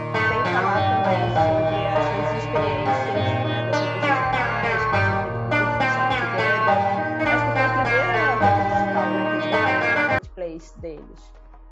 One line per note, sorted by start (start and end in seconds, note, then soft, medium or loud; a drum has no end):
0.00 0.54 D#2 medium
0.00 1.06 A#2 medium
0.00 1.60 D#3 medium
0.00 0.13 D#4 soft
0.14 0.44 A3 medium
0.14 tabla na medium
0.14 tabla ge medium
0.44 0.63 F3 medium
0.44 tabla te medium
0.54 2.64 D#2 medium
0.63 1.07 G3 medium
0.75 1.03 D#4 soft
0.75 tabla tin medium
0.75 tabla ge medium
1.04 3.16 A#2 medium
1.04 1.33 F3 medium
1.04 tabla na medium
1.20 tabla ke medium
1.35 1.92 D#3 medium
1.35 tabla tin medium
1.35 tabla ge medium
1.60 2.13 D#3 medium
1.65 1.93 D#4 soft
1.95 2.55 D3 medium
1.95 tabla na medium
2.13 3.68 D#3 medium
2.26 tabla na medium
2.55 2.85 D3 medium
2.55 tabla na medium
2.55 tabla ge medium
2.65 4.72 D#2 medium
2.85 3.41 C3 medium
2.85 tabla ge medium
3.15 5.24 A#2 medium
3.15 3.42 D#4 soft
3.15 tabla tin medium
3.15 tabla ge medium
3.44 3.72 D#4 soft
3.44 tabla na medium
3.68 4.19 D#3 medium
3.73 4.04 D4 medium
3.73 tabla na medium
4.02 4.32 C4 loud
4.02 tabla te medium
4.19 5.76 D#3 medium
4.33 4.63 A#3 medium
4.33 tabla te medium
4.63 4.92 A3 medium
4.63 tabla ke medium
4.72 6.79 D#2 medium
4.92 5.20 G3 medium
4.92 tabla na medium
4.92 tabla ge medium
5.24 7.29 A#2 medium
5.51 5.80 D4 medium
5.51 tabla na medium
5.76 6.27 D#3 medium
5.76 6.10 C4 loud
5.76 tabla te medium
6.09 6.38 A#3 medium
6.09 tabla te medium
6.27 7.80 D#3 medium
6.38 6.68 A3 medium
6.38 tabla ke medium
6.67 6.94 G3 medium
6.67 tabla na medium
6.67 tabla ge medium
6.79 9.91 D#2 medium
6.96 7.18 D#4 soft
7.19 7.25 D#4 medium
7.25 8.42 A#2 medium
7.25 7.55 D4 loud
7.25 tabla na medium
7.54 7.84 C4 medium
7.54 tabla te medium
7.80 8.91 D#3 medium
7.80 tabla te medium
7.85 8.11 A#3 medium
8.12 8.40 A3 medium
8.12 tabla ke medium
8.40 10.19 A#2 medium
8.40 9.23 G3 medium
8.40 8.53 D#4 soft
8.40 tabla tin loud
8.40 tabla ge medium
8.54 8.68 D#4 soft
8.69 8.82 D#4 soft
8.83 8.96 D#4 soft
8.91 9.42 D#3 medium
8.97 9.24 D#4 soft
8.97 tabla na medium
9.25 9.38 D#4 soft
9.25 tabla na medium
9.39 10.19 D#3 medium
9.39 9.66 D#4 soft
9.52 9.66 A3 medium
9.52 tabla na medium
9.52 tabla ge medium
9.66 9.80 C4 medium
9.81 9.95 A#3 medium
9.81 tabla te medium
9.91 10.19 D#2 medium
9.96 10.08 D4 medium
10.09 10.19 C4 medium
10.09 tabla tin medium
10.09 tabla ge medium